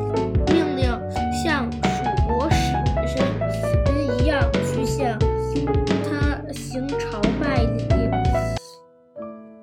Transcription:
0.00 0.45 G#1 loud
0.00 0.15 G#4 medium
0.14 0.63 F#3 medium
0.14 0.63 A3 soft
0.14 0.63 C4 medium
0.14 0.21 A4 medium
0.14 closed hi-hat medium
0.35 kick medium
0.47 1.12 F#2 medium
0.47 1.17 F#4 medium
0.47 snare loud
0.47 closed hi-hat loud
0.82 kick medium
0.82 closed hi-hat medium
1.16 1.83 D#2 medium
1.16 1.47 F#5 medium
1.16 closed hi-hat medium
1.49 closed hi-hat medium
1.72 closed hi-hat soft
1.83 2.15 C2 medium
1.83 2.07 F#5 medium
1.83 snare loud
1.83 closed hi-hat medium
2.04 2.27 G#5 loud
2.04 closed hi-hat soft
2.17 2.50 D2 medium
2.17 kick medium
2.17 closed hi-hat medium
2.29 2.50 A5 medium
2.40 closed hi-hat soft
2.51 3.15 C#2 medium
2.51 5.17 E3 medium
2.51 5.17 G#3 medium
2.51 5.17 B3 medium
2.51 2.74 F#5 loud
2.51 kick loud
2.51 closed hi-hat medium
2.74 2.97 G#5 medium
2.86 kick medium
2.86 closed hi-hat medium
2.96 3.19 E5 medium
3.17 3.82 A1 medium
3.17 3.24 C#5 medium
3.17 snare loud
3.17 closed hi-hat medium
3.41 3.64 E5 medium
3.53 closed hi-hat medium
3.63 3.84 D5 medium
3.73 kick medium
3.85 4.50 G#1 medium
3.85 4.09 C#5 medium
3.85 kick medium
3.85 closed hi-hat medium
4.08 4.29 B4 medium
4.19 kick medium
4.19 closed hi-hat medium
4.31 4.54 C#5 medium
4.41 kick medium
4.41 closed hi-hat soft
4.53 4.85 F#1 medium
4.53 4.75 B4 medium
4.53 snare medium
4.53 closed hi-hat medium
4.74 5.00 A4 medium
4.74 closed hi-hat soft
4.87 5.19 C2 medium
4.87 closed hi-hat medium
5.00 5.05 G#4 medium
5.20 5.85 B1 loud
5.20 5.54 A4 medium
5.20 kick loud
5.20 closed hi-hat medium
5.55 7.19 D3 medium
5.55 7.20 C#4 medium
5.55 7.20 A4 medium
5.55 closed hi-hat medium
5.67 6.30 G#4 medium
5.75 kick medium
5.87 6.55 G#1 loud
5.87 snare loud
5.87 closed hi-hat loud
6.21 kick medium
6.21 closed hi-hat medium
6.55 7.19 F#1 loud
6.55 closed hi-hat medium
6.89 7.48 A#4 medium
6.89 closed hi-hat medium
7.12 closed hi-hat soft
7.23 7.55 A#1 loud
7.23 7.87 D3 medium
7.23 7.87 G#3 soft
7.23 7.88 C4 medium
7.23 snare loud
7.23 closed hi-hat loud
7.43 7.92 D5 medium
7.43 closed hi-hat soft
7.56 7.89 A#1 medium
7.56 kick medium
7.56 closed hi-hat medium
7.79 closed hi-hat soft
7.90 8.54 A1 medium
7.90 8.58 F#3 medium
7.90 8.58 G3 medium
7.90 8.58 B3 soft
7.90 8.58 C#4 medium
7.90 8.14 E5 loud
7.90 kick loud
7.90 closed hi-hat medium
8.13 8.36 F#5 medium
8.25 kick medium
8.25 closed hi-hat medium
8.35 8.58 E5 loud

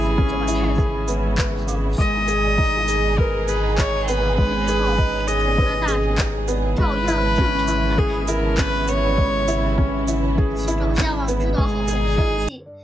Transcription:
0.00 1.95 G#1 medium
0.00 1.94 C#3 medium
0.00 1.94 E3 medium
0.00 1.98 G#3 medium
0.00 11.54 G#3 medium
0.00 1.08 B3 medium
0.00 0.18 C#4 medium
0.00 0.48 E4 loud
0.00 1.94 E4 medium
0.00 0.78 G#4 loud
0.00 1.68 G#4 loud
0.18 0.35 C#4 loud
0.18 kick loud
0.48 0.77 E4 medium
0.48 shaker medium
0.78 1.07 G#4 loud
0.78 kick loud
1.08 1.25 B3 medium
1.08 shaker medium
1.38 1.67 B4 medium
1.38 kick medium
1.38 clap medium
1.68 1.97 G#4 medium
1.68 shaker medium
1.98 6.75 G#1 medium
1.98 6.74 B2 medium
1.98 6.74 D#3 medium
1.98 2.27 G#3 medium
1.98 4.36 D#4 medium
1.98 6.74 G#4 medium
1.98 3.20 D#5 loud
1.98 kick loud
2.28 2.56 G#4 loud
2.28 shaker medium
2.58 2.75 D#4 loud
2.58 kick loud
2.88 3.17 G#4 medium
2.88 shaker medium
3.18 3.50 A#4 loud
3.18 3.47 B4 loud
3.18 kick loud
3.48 3.77 G#4 loud
3.48 3.78 B4 medium
3.48 shaker medium
3.78 4.07 D#4 medium
3.78 4.01 C#5 loud
3.78 kick loud
3.78 clap medium
4.01 4.09 C#5 medium
4.08 4.25 B3 loud
4.08 4.37 B4 loud
4.08 shaker medium
4.38 4.67 G#3 medium
4.38 6.76 C#4 medium
4.38 5.29 B4 loud
4.38 kick loud
4.68 4.97 G#4 loud
4.68 shaker medium
4.98 5.15 D#4 loud
4.98 kick loud
5.28 5.57 G#4 medium
5.28 6.18 D#5 loud
5.28 shaker medium
5.58 5.87 B4 loud
5.58 kick loud
5.88 6.17 G#4 loud
5.88 shaker medium
6.18 6.47 D#4 medium
6.18 kick loud
6.18 clap medium
6.48 6.65 B3 loud
6.48 shaker medium
6.78 11.55 G#1 medium
6.78 11.54 C#3 medium
6.78 11.54 E3 medium
6.78 7.06 G#3 medium
6.78 11.54 B3 medium
6.78 11.54 E4 medium
6.78 8.00 B4 loud
6.78 kick loud
7.08 7.37 E4 loud
7.08 shaker medium
7.38 7.55 C#4 loud
7.38 kick loud
7.68 7.97 E4 medium
7.68 shaker medium
7.98 8.27 G#4 loud
7.98 8.30 G#4 loud
7.98 kick loud
8.28 8.57 E4 loud
8.28 8.60 A#4 loud
8.28 shaker medium
8.58 8.87 C#4 medium
8.58 8.90 B4 loud
8.58 kick loud
8.58 clap medium
8.88 9.05 B3 medium
8.88 10.08 C#5 loud
8.88 shaker medium
9.18 9.47 G#3 medium
9.18 kick loud
9.48 9.77 E4 loud
9.48 shaker medium
9.78 9.95 C#4 loud
9.78 kick loud
10.08 10.37 E4 medium
10.08 shaker medium
10.38 10.67 G#4 loud
10.38 kick loud
10.68 10.97 E4 loud
10.68 shaker medium
10.98 11.27 C#4 medium
10.98 kick loud
10.98 clap medium
11.28 11.45 B3 loud
11.28 shaker medium
11.58 12.49 G#1 medium
11.58 12.49 B2 medium
11.58 12.49 D#3 medium
11.58 11.87 G#3 medium
11.58 12.49 G#3 medium
11.58 12.49 D#4 medium
11.58 12.49 G#4 loud
11.58 12.49 G#4 medium
11.58 kick loud
11.88 12.17 G#4 loud
11.88 shaker medium
12.18 12.35 D#4 loud
12.18 kick loud

